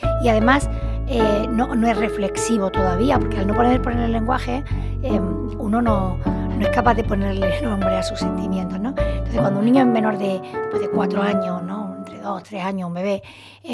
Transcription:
<<
  \new Staff \with { instrumentName = "Felt piano" } { \time 4/4 \key a \major \tempo 4 = 77 e''8 cis''4 a'4 gis'8 a'8 a'8~ | a'8 a'2 r4 cis''8~ | cis''8 d''4 d''8 e''4. d''8 | d''8 fis'4 a'16 gis'8. e''4. | }
  \new Staff \with { instrumentName = "Felt piano" } { \time 4/4 \key a \major r4. <e a cis'>4. r4 | <a e' gis'>8 r2 <gis a e'>8 r4 | <fis a d'>2~ <fis a d'>8 <fis a d'>8 r4 | <cis d b>2 <fis gis cis'>2 | }
  \new Staff \with { instrumentName = "Fretless electric bass" } { \clef bass \time 4/4 \key a \major a,,8. a,,16 a,,2~ a,,8 e,,8 | fis,,8. fis,,16 fis,,4 fis,,4. e,,8 | fis,,8. fis,,16 fis,,2~ fis,,8 a,,8 | r1 | }
>>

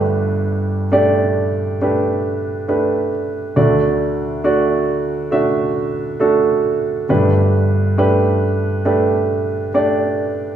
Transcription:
<<
  \new Staff \with { instrumentName = "Grand piano" } { \time 4/4 \key g \major \tempo 4 = 68 <a d' g' b'>4 <a d' g' d''>4 <a d' g' b'>4 <a d' g' b'>4 | <a d' fis' d''>4 <a d' fis' d''>4 <a d' fis' e''>4 <a d' fis' a'>4 | <a d' g' b'>4 <a d' g' b'>4 <a d' g' b'>4 <a d' g' d''>4 | }
  \new Staff \with { instrumentName = "Grand piano" } { \clef bass \time 4/4 \key g \major <g,, g,>2.~ <g,, g,>8 r8 | <d, d>1 | <g,, g,>1 | }
>>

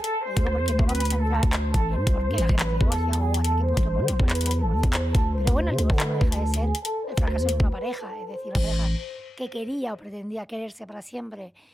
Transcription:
<<
  \new Staff \with { instrumentName = "Violin section" } { \time 4/4 \key d \dorian \tempo 4 = 141 a'8 c''4. b'8. a'8. c''8 | a'8 c''4. b'8. a'8. gis'8 | a'8 c''4. b'8. a'8. c''8 | a'8 c''4. b'8. a'8. gis'8 |
a'8 c''4. b'8. a'8. c''8 | c''8 r2. r8 | }
  \new Staff \with { instrumentName = "808-style bass" } { \clef bass \time 4/4 \key d \dorian r8. d,8 f,16 d,16 d,4. d,8. | a,,8 a,16 c,8 a,16 a,,16 a,,8. e,4.~ | e,8. a,,8 e16 a,,16 e,4 gis,,16 e,16 e,8. | d,8 c,16 d,8 d16 d,16 d8. d,4~ d,16 r16 |
r8. d,8 f,16 d,16 d,16 r2 | a,,4 r2. | }
  \new DrumStaff \with { instrumentName = "Drums" } \drummode { \time 4/4 hh8. <hh bd>16 ss8 hh16 bd16 hh32 hh32 hh32 hh32 hh8 r16 <hh bd>16 <hc hh>8 | <hh bd>8. <hh bd>16 r8 hh16 bd16 <hc hh>8 bd16 hh16 r16 hh8 hh16 | hh8. <hh bd>16 r8 hh16 bd16 <hc hh>32 hh32 hh32 hh32 hh8 r16 <hh bd>16 <hc hh>8 | <hh bd>8. <hh bd>16 r8 hh16 bd16 <hc hh>8 bd16 hh16 r16 hh8 hh16 |
hh8. <hh bd>16 ss8 hh16 bd16 r4 r4 | <cymc bd>4 r4 r4 r4 | }
>>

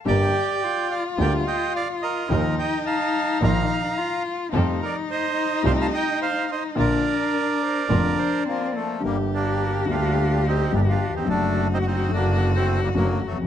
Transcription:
<<
  \new Staff \with { instrumentName = "Clarinet" } { \time 4/4 \key bes \major \tempo 4 = 107 r1 | r1 | r1 | r4 bes'8 c''8 bes'8 c''8 d''4 |
\key d \phrygian r1 | r1 | }
  \new Staff \with { instrumentName = "Bandoneon" } { \time 4/4 \key bes \major << { g''4. f''8 g''8 g''8 f''8 ees''8~ | ees''8 g''8 a''4 bes''4. r8 | r8 d''8 ees''4 f''16 a''16 g''8 f''8 ees''8 | d''2. bes8 a8 |
\key d \phrygian bes8 d'4 f'4 ees'8 d'16 f'8 ees'16 | d'8. ees'32 fis'32 ees'8 d'8. c'8 bes16 bes8 a8 | } \\ { d''4. d''8 d''8 ees''8 d''8 bes'8~ | bes'8 ees''8 f''4 f''4. r8 | r8 bes'8 c''4 c''16 f''16 ees''8 c''8 c''8 | bes'2. f8 f8 |
g8 bes4 d'4 c'8 bes16 d'8 c'16 | a8. c'16 c'8 bes8. a8 g16 fis8 fis8 | } >> }
  \new Staff \with { instrumentName = "String section" } { \time 4/4 \key bes \major <d' g' bes'>8 r4. <d' g' bes'>8 r4. | <ees' f' bes'>8 r4. <ees' f' bes'>8 r4. | <f' g' a'>8 r4. <f' g' a'>8 r4. | <d' f' bes'>8 r4. <d' f' bes'>8 r4. |
\key d \phrygian r1 | r1 | }
  \new Staff \with { instrumentName = "Cello" } { \time 4/4 \key bes \major g'4 f'2. | ees'2. f'4 | ees'1 | d'2 d'4 c'8 bes8 |
\key d \phrygian g'1 | fis'1 | }
  \new Staff \with { instrumentName = "Grand piano" } { \clef bass \time 4/4 \key bes \major <g,, g, d g bes g'>8 r4. <d, d g bes g'>8 r4. | <ees, ees f bes f'>8 r4. <bes,, bes, ees f bes f'>8 r4. | <f, c f g a f'>8 r4. <c, c g a f'>8 r4. | <bes,, bes, d f bes f'>8 r4. <f,, f, d f bes f'>8 r4. |
\key d \phrygian <g,, g, d g bes g'>4. <d, d g bes g'>4. <g,, g, d g bes g'>8 r32 ees,32 e,32 f,32 | <fis, d fis a fis'>4. <fis, d fis fis' a'>4. <fis, d fis a fis'>8 r32 e,32 f,32 fis,32 | }
  \new Staff \with { instrumentName = "Double bass" } { \clef bass \time 4/4 \key bes \major g,,8 r4. d,8 r4. | ees,8 r4. bes,,8 r4. | f,8 r4. c,8 r4. | bes,,8 r4. f,,8 r4. |
\key d \phrygian g,,4. d,4. g,,8 r8 | fis,,4. fis,,4. fis,,8 f,,8 | }
>>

